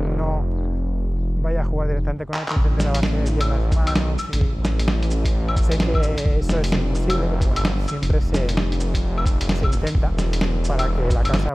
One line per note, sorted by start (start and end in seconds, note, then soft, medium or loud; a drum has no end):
0.00 2.10 F1 medium
2.34 clap medium
2.48 clap medium
2.56 3.74 A1 loud
2.56 kick loud
2.80 snare medium
2.80 cabasa medium
2.95 closed hi-hat medium
3.03 snare loud
3.26 cabasa medium
3.41 closed hi-hat medium
3.41 claves medium
3.72 4.17 B1 medium
3.72 kick loud
3.72 closed hi-hat soft
3.72 cabasa medium
3.87 closed hi-hat medium
3.87 claves medium
3.95 snare loud
3.95 closed hi-hat soft
4.19 cabasa medium
4.19 claves soft
4.33 5.69 A1 medium
4.33 closed hi-hat medium
4.41 kick loud
4.65 snare medium
4.65 cabasa medium
4.79 closed hi-hat medium
4.88 snare loud
5.03 closed hi-hat soft
5.11 cabasa medium
5.25 kick medium
5.25 closed hi-hat medium
5.48 claves medium
5.56 kick loud
5.56 closed hi-hat soft
5.56 cabasa medium
5.71 6.16 A1 medium
5.71 closed hi-hat medium
5.80 snare loud
5.80 closed hi-hat medium
5.94 kick loud
5.94 claves medium
6.03 cabasa medium
6.18 closed hi-hat medium
6.18 cabasa soft
6.26 7.43 F1 medium
6.26 kick loud
6.49 snare medium
6.49 cabasa medium
6.64 closed hi-hat medium
6.72 snare loud
6.95 cabasa medium
7.10 closed hi-hat medium
7.10 claves medium
7.41 7.86 G1 medium
7.41 kick loud
7.41 closed hi-hat soft
7.41 cabasa medium
7.56 closed hi-hat medium
7.56 claves medium
7.65 snare loud
7.65 closed hi-hat soft
7.88 cabasa medium
7.88 claves soft
8.02 9.39 F1 medium
8.02 closed hi-hat medium
8.10 kick loud
8.34 snare medium
8.34 cabasa medium
8.49 closed hi-hat medium
8.57 snare loud
8.72 closed hi-hat soft
8.80 cabasa medium
8.94 kick medium
8.94 closed hi-hat medium
9.18 claves medium
9.26 kick loud
9.26 closed hi-hat soft
9.26 cabasa medium
9.40 9.85 F1 medium
9.40 closed hi-hat medium
9.49 snare loud
9.49 closed hi-hat soft
9.63 kick loud
9.63 claves medium
9.72 cabasa medium
9.87 closed hi-hat medium
9.87 cabasa soft
9.95 11.12 E1 loud
9.95 kick loud
10.19 snare medium
10.19 cabasa medium
10.33 closed hi-hat medium
10.41 snare loud
10.64 cabasa medium
10.79 closed hi-hat medium
10.79 claves medium
11.10 11.49 G1 medium
11.10 kick loud
11.10 closed hi-hat soft
11.10 cabasa medium
11.25 closed hi-hat medium
11.25 claves medium
11.34 snare loud
11.34 closed hi-hat soft